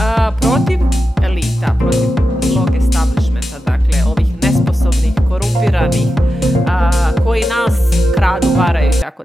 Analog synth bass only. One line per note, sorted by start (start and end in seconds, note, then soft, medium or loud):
0.00 0.11 A#1 medium
0.17 0.48 A#1 loud
0.55 0.63 A#2 medium
0.80 1.11 A#1 loud
1.17 1.26 A#1 medium
1.42 1.86 A#2 medium
1.92 2.09 A#2 medium
2.17 2.48 A#1 medium
2.55 2.63 A#2 medium
2.80 3.11 A#1 loud
3.80 4.11 A#1 loud
4.17 4.48 A#1 medium
4.55 4.63 A#2 medium
4.80 5.11 A#1 loud
5.17 5.26 A#1 medium
5.42 5.86 A#2 medium
5.92 6.09 A#2 medium
6.17 6.48 A#1 medium
6.55 6.63 A#2 medium
6.80 7.11 A#1 loud
7.80 8.11 A#1 loud
8.17 8.48 A#1 medium
8.55 8.63 A#2 medium
8.80 9.02 A#1 loud